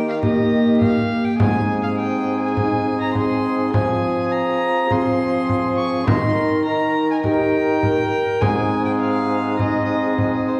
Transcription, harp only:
Already playing: D#3 D#4
0.23 A#3 D#4 G4
1.40 G#2
2.56 C4 D#4 G#4
3.74 F3
4.91 C4 F4 G#4
6.07 D#3
7.24 D#4 G4 A#4
8.42 G#2
9.59 D#4 G#4 C5

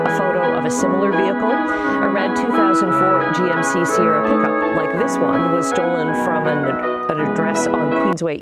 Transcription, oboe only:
Already playing: B4
0.79 B4
2.87 B4
3.89 C#5
4.97 B4
5.34 E5
5.72 F#5
6.09 G#5
6.45 F#5
6.64 E5
6.82 D#5
7.19 B4

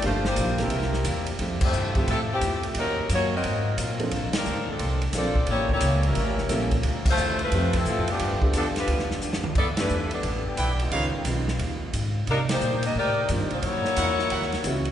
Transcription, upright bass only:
0.03 G1
0.37 A#1
0.70 C2
1.05 E2
1.39 F2
1.73 G2
2.07 A2
2.41 E2
2.75 D#2
3.09 F#2
3.43 G#2
3.77 A#2
4.11 A#1
4.33 muted upright bass stroke
4.46 D2
4.79 C2
5.13 A#1
5.47 A1
5.81 C#2
6.16 A1
6.49 A#1
6.84 D2
7.18 E2
7.52 F2
7.85 A2
7.98 F2
8.09 D2
8.20 G2
8.32 F2
8.43 D2
8.53 E2
8.88 D2
9.22 F2
9.55 G2
9.90 E2
10.24 A1
10.57 B1
10.91 C#2
11.15 muted upright bass stroke
11.25 B1
11.60 D#2
11.93 G#2
12.27 C3
12.61 A#2
12.95 A2
13.29 G2
13.41 D#2
13.51 C2
13.63 F#2
13.97 E2
14.31 D#2
14.64 C#2

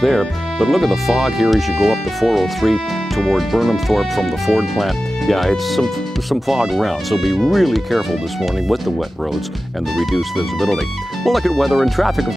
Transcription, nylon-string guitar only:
0.08 E3 G3 B3 E4
0.59 E3 G3 B3 E4
1.08 E3 G3 B3 E4
1.30 E3 G3 B3 E4
1.82 D3 F#3 A3 D4
2.34 D3 F#3 A3 D4
2.87 D3 F#3 A3 D4
3.37 D3 F#3 A3 D4
3.60 D3 F#3 A3 D4
4.12 D3 F#3 B3 D4
4.65 D3 F#3 B3 D4
5.19 D3 F#3 B3 D4
5.67 D3 F#3 B3 D4
5.93 D3 F#3 B3 D4
6.46 D3 F#3 B3 D4
6.99 D3 F#3 B3 D4
7.51 D3 F#3 B3 D4
8.02 D3 F#3 B3 D4
8.25 D3 F#3 B3 D4
8.78 D3 F#3 B3 D4
9.31 D3 F#3 B3 D4
9.83 D3 F#3 B3 D4
10.35 D3 F#3 B3 D4
10.58 D3 F#3 B3 D4
11.10 C#3 F#3 A3 C#4
11.63 C#3 F#3 A3 C#4
12.15 C#3 F#3 A3 C#4

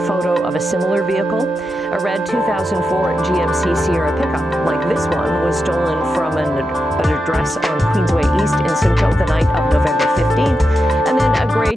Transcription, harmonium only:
Already playing: F3 D4 C5
2.26 D3 G3 E4
2.30 C5
7.02 F3 D4 C5
7.47 F3 D4
7.51 C5
9.11 F3 D4 C5
9.40 F3 D4 C5
9.85 F3 D4
9.89 C5
11.48 F3 D4 C5

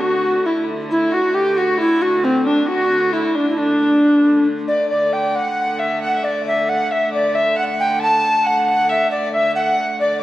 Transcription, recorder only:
0.01 F#4
0.46 E4
0.91 E4
1.14 F#4
1.35 G4
1.58 F#4
1.80 E4
2.02 F#4
2.24 C4
2.47 D4
2.68 F#4
3.13 E4
3.36 D4
3.49 E4
3.58 D4
4.68 D5
4.90 D5
5.13 G5
5.35 F#5
5.80 E5
6.02 F#5
6.25 D5
6.47 E5
6.69 F#5
6.92 E5
7.14 D5
7.35 E5
7.58 F#5
7.80 G5
8.02 A5
8.47 F#5
8.90 E5
9.11 D5
9.33 E5
9.55 F#5
10.00 D5

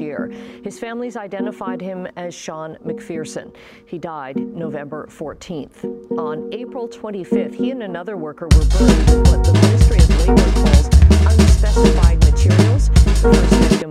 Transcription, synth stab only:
0.18 G#3 B3 F#4 A#4
1.39 G#3 B3 F#4 A#4
1.66 G#3 B3 F#4 A#4
2.87 G#3 B3 F#4 A#4
3.14 G#3 B3 F#4 A#4
4.35 G#3 B3 F#4 A#4
4.63 G#3 B3 F#4 A#4
5.83 G#3 B3 F#4 A#4
6.11 G#3 B3 F#4 A#4
7.31 G#3 B3 F#4 A#4
7.59 G#3 B3 F#4 A#4
8.80 G#3 B3 F#4 A#4
9.07 G#3 B3 F#4 A#4
10.28 G#3 B3 F#4 A#4
10.55 G#3 B3 F#4 A#4
11.76 G#3 B3 F#4 A#4
13.24 G#3 B3 F#4 A#4
13.51 G#3 B3 F#4 A#4

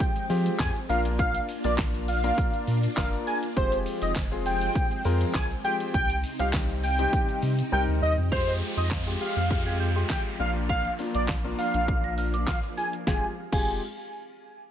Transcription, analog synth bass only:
0.30 F3
0.59 F2
0.89 A#1
1.64 A#1
2.68 A#2
2.97 F#1
3.57 F1
4.02 F1
5.05 F2
5.34 B1
5.94 C2
6.40 C2
7.43 C3
7.72 C2
7.88 D2
8.02 D#2
8.18 F2
8.32 F2
8.77 F2
9.36 F2
10.40 A#1
11.15 A#1
11.74 A#1
13.07 F1
13.52 F1

